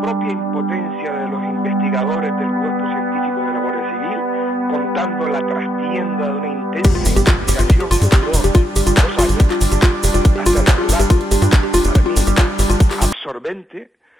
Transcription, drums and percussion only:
6.84 kick, closed hi-hat, crash, shaker
7.05 open hi-hat, shaker
7.17 closed hi-hat, shaker
7.26 kick, clap, closed hi-hat, shaker
7.48 open hi-hat, shaker
7.59 closed hi-hat, shaker
7.70 kick, closed hi-hat, shaker
7.80 closed hi-hat
7.91 open hi-hat, shaker
8.02 closed hi-hat, shaker
8.12 kick, clap, closed hi-hat, shaker
8.34 open hi-hat, shaker
8.44 closed hi-hat, shaker
8.55 kick, closed hi-hat, shaker
8.76 open hi-hat, shaker
8.87 closed hi-hat, shaker
8.97 kick, clap, closed hi-hat, shaker
9.19 open hi-hat, shaker
9.29 closed hi-hat, shaker
9.40 kick, closed hi-hat, shaker
9.51 clap, closed hi-hat
9.61 open hi-hat, shaker
9.72 closed hi-hat, shaker
9.82 kick, clap, closed hi-hat, shaker
10.03 open hi-hat, shaker
10.14 closed hi-hat, shaker
10.25 kick, closed hi-hat, shaker
10.46 open hi-hat, shaker
10.56 closed hi-hat, shaker
10.68 kick, clap, closed hi-hat, shaker
10.89 open hi-hat, shaker
11.00 closed hi-hat, shaker
11.10 kick, closed hi-hat, shaker
11.21 closed hi-hat
11.31 open hi-hat, shaker
11.42 closed hi-hat, shaker
11.53 kick, clap, closed hi-hat, shaker
11.74 open hi-hat, shaker
11.84 closed hi-hat, shaker
11.95 kick, closed hi-hat, shaker
12.16 open hi-hat, shaker
12.27 closed hi-hat, shaker
12.38 kick, clap, closed hi-hat, shaker
12.59 open hi-hat, shaker
12.70 closed hi-hat, shaker
12.80 kick, closed hi-hat, shaker
12.91 clap, open hi-hat
13.02 open hi-hat, shaker

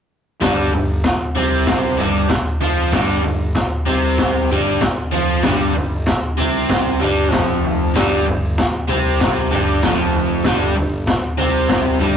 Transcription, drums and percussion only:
0.41 kick, snare, floor tom
0.74 floor tom
1.04 kick, snare, floor tom
1.35 floor tom
1.67 kick, snare, floor tom
1.98 floor tom
2.29 kick, snare, floor tom
2.60 floor tom
2.92 kick, snare, floor tom
3.24 floor tom
3.55 kick, snare, floor tom
3.86 floor tom
4.18 kick, snare, floor tom
4.50 floor tom
4.81 kick, snare, floor tom
5.12 floor tom
5.43 kick, snare, floor tom
5.75 floor tom
6.06 kick, snare, floor tom
6.38 floor tom
6.69 kick, snare, floor tom
7.01 floor tom
7.32 kick, snare, floor tom
7.64 floor tom
7.96 kick, snare, floor tom
8.28 floor tom
8.58 kick, snare, floor tom
8.89 floor tom
9.20 kick, snare, floor tom
9.52 floor tom
9.83 kick, snare, floor tom
10.13 floor tom
10.44 kick, snare, floor tom
10.77 floor tom
11.07 kick, snare, floor tom
11.38 floor tom
11.69 kick, snare, floor tom
12.01 floor tom

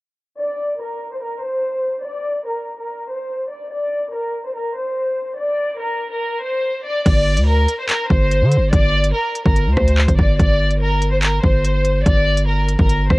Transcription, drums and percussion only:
7.06 kick, closed hi-hat, crash
7.37 closed hi-hat
7.68 closed hi-hat
7.89 clap, closed hi-hat
8.10 kick
8.31 closed hi-hat
8.51 closed hi-hat
8.73 kick, closed hi-hat
9.04 closed hi-hat
9.35 closed hi-hat
9.46 kick
9.56 closed hi-hat
9.77 kick, cross-stick
9.88 closed hi-hat
9.98 clap
10.08 kick, closed hi-hat
10.19 kick
10.39 kick, closed hi-hat
10.71 closed hi-hat
11.02 closed hi-hat
11.23 clap, closed hi-hat
11.44 kick
11.65 closed hi-hat
11.85 closed hi-hat
12.06 kick, closed hi-hat
12.37 closed hi-hat
12.69 closed hi-hat
12.79 kick
12.89 closed hi-hat
13.10 kick, cross-stick

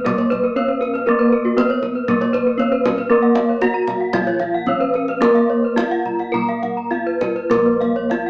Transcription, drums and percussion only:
0.06 kendang high, kendang low
0.18 kendang slap
0.32 kendang slap, kendang low
0.57 kendang slap
0.82 kendang slap
0.95 kendang slap
1.58 kendang slap, kendang high
1.83 kendang slap, kendang low
2.08 kendang low
2.22 kendang slap
2.34 kendang slap, kendang low
2.59 kendang slap
2.86 kendang slap, kendang high, kendang low
2.98 kendang slap
3.35 kendang high
3.61 kendang slap, kendang high
3.88 kendang slap, kendang high, kendang low
4.13 kendang high, kendang low
4.27 kendang slap
4.40 kendang slap, kendang low
4.66 kendang slap, kendang low
4.94 kendang slap
5.08 kendang slap
5.22 kendang high
5.35 kendang slap
5.78 kendang high
6.05 kendang slap, kendang low
6.19 kendang slap
6.34 kendang low
6.48 kendang slap
6.63 kendang slap, kendang low
6.92 kendang slap
7.21 kendang slap, kendang high, kendang low
7.36 kendang slap
7.51 kendang high, kendang low
7.82 kendang slap, kendang low
8.11 kendang high

